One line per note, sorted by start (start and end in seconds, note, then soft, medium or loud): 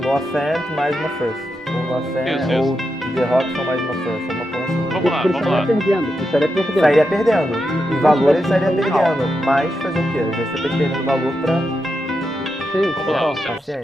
0.01 0.16 C4 soft
0.01 0.16 F4 soft
0.01 0.55 G4 medium
0.01 0.16 C5 soft
0.16 0.39 G3 medium
0.16 0.39 D4 medium
0.16 0.38 F4 medium
0.16 0.36 B4 medium
0.38 0.53 D4 soft
0.38 0.54 F4 soft
0.38 0.53 B4 medium
0.53 0.76 G3 medium
0.53 0.77 D4 medium
0.53 0.76 F4 medium
0.53 0.78 B4 medium
0.53 0.74 B4 medium
0.75 0.90 D4 soft
0.75 0.91 F4 soft
0.75 0.91 B4 medium
0.75 0.92 C5 medium
0.90 1.14 G3 medium
0.90 1.14 D4 medium
0.90 1.13 F4 medium
0.90 1.12 B4 medium
0.90 1.63 B4 medium
1.13 1.27 D4 soft
1.13 1.28 F4 soft
1.13 1.28 B4 medium
1.28 1.51 G3 medium
1.28 1.51 D4 medium
1.28 1.51 F4 medium
1.28 1.50 B4 medium
1.51 1.67 D4 soft
1.51 1.67 F4 soft
1.51 1.66 B4 medium
1.66 1.89 C3 medium
1.66 1.89 E3 medium
1.66 1.89 G3 medium
1.66 1.89 C4 medium
1.66 1.88 E4 medium
1.66 2.75 C5 medium
1.66 1.87 C5 medium
1.88 2.02 G3 soft
1.88 2.03 C4 soft
1.88 2.04 E4 soft
1.88 2.04 C5 soft
2.03 2.26 G3 medium
2.03 2.27 C4 medium
2.03 2.26 E4 medium
2.03 2.25 C5 medium
2.26 2.41 G3 soft
2.26 2.42 C4 soft
2.26 2.42 E4 soft
2.26 2.41 C5 medium
2.41 2.64 C3 medium
2.41 2.65 E3 medium
2.41 2.65 G3 medium
2.41 2.65 C4 medium
2.41 2.63 E4 medium
2.41 2.63 C5 medium
2.64 2.77 G3 soft
2.64 2.79 C4 medium
2.64 2.79 E4 medium
2.64 2.79 C5 medium
2.79 3.02 G3 medium
2.79 3.02 C4 medium
2.79 3.01 E4 medium
2.79 2.85 C5 medium
2.79 3.00 C5 medium
3.01 3.16 G3 soft
3.01 3.15 C4 soft
3.01 3.17 E4 soft
3.01 3.07 B4 medium
3.01 3.16 C5 medium
3.15 3.39 F3 medium
3.15 3.39 A3 medium
3.15 3.39 C4 medium
3.15 3.39 F4 medium
3.15 3.40 A4 medium
3.15 3.38 A4 medium
3.39 3.54 C4 soft
3.39 3.55 F4 soft
3.39 3.54 A4 medium
3.39 3.55 C5 medium
3.54 3.77 A3 medium
3.54 3.77 C4 medium
3.54 3.77 F4 medium
3.54 3.75 A4 medium
3.54 3.77 D5 medium
3.76 3.92 C4 soft
3.76 3.93 F4 soft
3.76 3.92 A4 medium
3.76 3.93 D5 medium
3.92 4.15 F3 medium
3.92 4.15 A3 medium
3.92 4.15 C4 medium
3.92 4.16 F4 medium
3.92 4.14 A4 medium
3.92 4.30 C5 medium
4.15 4.29 C4 soft
4.15 4.30 F4 soft
4.15 4.30 A4 soft
4.29 4.52 A3 medium
4.29 4.53 C4 medium
4.29 4.52 F4 medium
4.29 4.53 A4 medium
4.29 4.51 A4 medium
4.52 4.67 C4 soft
4.52 4.68 F4 soft
4.52 4.67 A4 soft
4.52 4.91 C5 medium
4.67 4.90 C3 medium
4.67 4.90 E3 medium
4.67 4.90 G3 medium
4.67 4.91 C4 medium
4.67 4.90 E4 medium
4.67 4.88 C5 medium
4.90 5.03 G3 soft
4.90 5.03 C4 soft
4.90 5.05 E4 soft
4.90 4.96 B4 medium
4.90 5.05 C5 medium
5.04 5.27 G3 medium
5.04 5.27 C4 medium
5.04 5.27 E4 medium
5.04 5.35 A4 medium
5.04 5.26 C5 medium
5.27 5.42 G3 soft
5.27 5.42 C4 soft
5.27 5.42 E4 medium
5.27 5.42 C5 soft
5.38 5.43 F4 medium
5.42 5.65 C3 medium
5.42 5.65 E3 medium
5.42 5.65 G3 medium
5.42 5.65 C4 medium
5.42 5.65 E4 medium
5.42 5.78 G4 medium
5.42 5.64 C5 medium
5.65 5.78 G3 soft
5.65 5.79 C4 soft
5.65 5.80 E4 soft
5.65 5.80 C5 medium
5.79 6.02 G3 medium
5.79 6.03 C4 medium
5.79 6.02 E4 medium
5.79 6.03 C5 medium
5.79 6.01 C5 medium
6.02 6.17 G3 soft
6.02 6.17 C4 soft
6.02 6.18 E4 soft
6.02 6.19 B4 medium
6.02 6.17 C5 soft
6.18 6.40 F3 medium
6.18 6.41 A3 medium
6.18 6.41 C4 medium
6.18 6.40 F4 medium
6.18 6.41 A4 medium
6.18 6.38 C5 medium
6.40 6.54 C4 soft
6.40 6.55 F4 soft
6.40 6.55 C5 soft
6.40 6.47 C5 medium
6.54 6.78 A3 medium
6.54 6.78 C4 medium
6.54 6.78 F4 medium
6.54 6.76 C5 medium
6.54 6.78 D5 medium
6.77 6.93 C4 soft
6.77 6.93 F4 soft
6.77 6.92 C5 medium
6.77 6.84 D5 medium
6.92 7.15 F3 medium
6.92 7.16 A3 medium
6.92 7.16 C4 medium
6.92 7.16 F4 medium
6.92 7.32 C5 medium
6.92 7.14 C5 medium
7.15 7.30 C4 soft
7.15 7.31 F4 soft
7.15 7.30 C5 soft
7.30 7.53 A3 medium
7.30 7.54 C4 medium
7.30 7.54 F4 medium
7.30 7.53 A4 medium
7.30 7.52 C5 medium
7.53 7.68 C4 soft
7.53 7.69 F4 soft
7.53 7.68 C5 soft
7.53 7.91 C5 loud
7.68 7.91 C3 medium
7.68 7.91 E3 medium
7.68 7.91 G3 medium
7.68 7.92 C4 medium
7.68 7.91 E4 medium
7.68 7.90 C5 medium
7.91 8.04 G3 soft
7.91 8.05 C4 soft
7.91 8.06 E4 soft
7.91 8.07 B4 medium
7.91 8.06 C5 medium
8.05 8.28 G3 medium
8.05 8.29 C4 medium
8.05 8.28 E4 medium
8.05 8.45 A4 medium
8.05 8.27 C5 medium
8.28 8.43 G3 soft
8.28 8.43 C4 medium
8.28 8.43 E4 medium
8.28 8.43 C5 soft
8.43 8.66 C3 medium
8.43 8.66 E3 medium
8.43 8.67 G3 medium
8.43 8.67 C4 medium
8.43 8.66 E4 medium
8.43 8.79 G4 medium
8.43 8.65 C5 medium
8.66 8.79 G3 soft
8.66 8.81 C4 soft
8.66 8.82 E4 soft
8.66 8.81 C5 medium
8.81 9.04 G3 medium
8.81 9.05 C4 medium
8.81 9.04 E4 medium
8.81 8.88 C5 medium
8.81 9.03 C5 medium
9.04 9.19 G3 soft
9.04 9.19 C4 soft
9.04 9.20 E4 soft
9.04 9.20 B4 medium
9.04 9.19 C5 soft
9.19 9.42 C3 medium
9.19 9.42 E3 medium
9.19 9.42 G3 medium
9.19 9.43 C4 medium
9.19 9.42 E4 medium
9.19 9.43 A4 medium
9.19 9.41 C5 medium
9.42 9.55 G3 soft
9.42 9.57 C4 soft
9.42 9.57 E4 soft
9.42 9.57 C5 medium
9.42 9.58 C5 medium
9.56 9.80 G3 medium
9.56 9.80 C4 medium
9.56 9.80 E4 medium
9.56 9.78 C5 medium
9.56 9.80 D5 medium
9.79 9.94 G3 soft
9.79 9.95 C4 soft
9.79 9.95 E4 medium
9.79 9.95 C5 soft
9.79 9.86 D5 medium
9.94 10.17 C3 medium
9.94 10.18 E3 medium
9.94 10.18 G3 medium
9.94 10.18 C4 medium
9.94 10.17 E4 medium
9.94 10.33 C5 medium
9.94 10.16 C5 medium
10.17 10.31 G3 soft
10.17 10.33 C4 soft
10.17 10.33 E4 medium
10.17 10.32 C5 medium
10.32 10.55 G3 medium
10.32 10.56 C4 medium
10.32 10.55 E4 medium
10.32 10.56 A4 medium
10.32 10.54 C5 medium
10.55 10.70 G3 soft
10.55 10.70 C4 soft
10.55 10.71 E4 soft
10.55 10.70 C5 medium
10.55 10.94 C5 medium
10.70 10.93 C3 medium
10.70 10.93 E3 medium
10.70 10.94 G3 medium
10.70 10.94 C4 medium
10.70 10.93 E4 medium
10.70 10.92 C5 medium
10.93 11.06 G3 soft
10.93 11.08 C4 soft
10.93 11.09 E4 soft
10.93 10.99 B4 medium
10.93 11.08 C5 medium
11.08 11.31 G3 medium
11.08 11.31 C4 medium
11.08 11.30 E4 medium
11.08 11.47 A4 medium
11.08 11.29 C5 medium
11.30 11.45 G3 soft
11.30 11.46 C4 soft
11.30 11.46 E4 soft
11.30 11.46 C5 medium
11.45 11.68 C3 medium
11.45 11.69 E3 medium
11.45 11.69 G3 medium
11.45 11.69 C4 medium
11.45 11.68 E4 medium
11.45 11.82 G4 medium
11.45 11.67 C5 medium
11.68 11.82 G3 soft
11.68 11.83 C4 medium
11.68 11.84 E4 medium
11.68 11.83 C5 medium
11.83 12.06 G3 medium
11.83 12.07 C4 medium
11.83 12.06 E4 medium
11.83 12.06 C5 medium
11.83 12.05 C5 medium
12.06 12.20 G3 soft
12.06 12.21 C4 soft
12.06 12.22 E4 soft
12.06 12.23 B4 medium
12.06 12.21 C5 soft
12.21 12.44 G3 medium
12.21 12.45 D4 medium
12.21 12.44 G4 medium
12.21 12.46 A4 medium
12.21 12.43 B4 medium
12.44 12.59 D4 soft
12.44 12.60 G4 soft
12.44 12.59 B4 medium
12.44 12.61 C5 medium
12.59 12.82 G3 medium
12.59 12.83 D4 medium
12.59 12.83 G4 medium
12.59 12.81 B4 medium
12.59 12.82 D5 medium
12.82 12.96 D4 soft
12.82 12.97 G4 medium
12.82 12.97 B4 medium
12.82 13.36 D5 loud
12.97 13.20 G3 medium
12.97 13.20 D4 medium
12.97 13.20 G4 medium
12.97 13.18 B4 medium
13.19 13.34 D4 soft
13.19 13.35 G4 medium
13.19 13.35 B4 medium
13.34 13.57 G3 medium
13.34 13.58 D4 medium
13.34 13.57 G4 medium
13.34 13.58 B4 medium
13.34 13.55 B4 medium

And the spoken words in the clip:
Noah Fant mais uma first, ou Noah Fant Isso, isso. ou TJ Hawkinson mais uma first, alguma porra assim. entendeu? Vamos lá, ele vamos sairia lá. perdendo. Ele sairia perdendo. Sairia perdendo. Em não valor ele sairia perdendo, mas fazer o quê? Às vezes você tem que perdendo valor pra Sim, Vamos total. lá, um, ce- um- paciência.